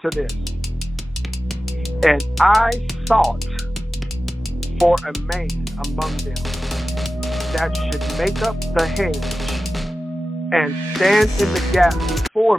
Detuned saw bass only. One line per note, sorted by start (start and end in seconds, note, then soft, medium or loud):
0.12 0.97 E1 loud
0.99 1.15 E1 medium
1.16 2.53 B1 medium
2.55 2.88 E1 medium
2.89 3.75 E1 medium
3.76 3.92 E1 medium
3.94 4.10 F#1 medium
4.11 4.44 B1 loud
4.46 4.96 E1 medium
5.15 5.66 E1 loud
5.67 6.52 E1 medium
6.54 6.70 E1 loud
6.71 8.08 B1 medium
8.10 8.43 E1 medium
8.44 9.30 E1 medium
9.31 9.47 E1 loud
9.48 9.83 B1 medium
11.22 11.38 E1 medium
11.57 12.07 B1 loud
12.09 12.28 E1 loud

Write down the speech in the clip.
to this. And I sought for a man among them that should make up the hedge and stand in the gap before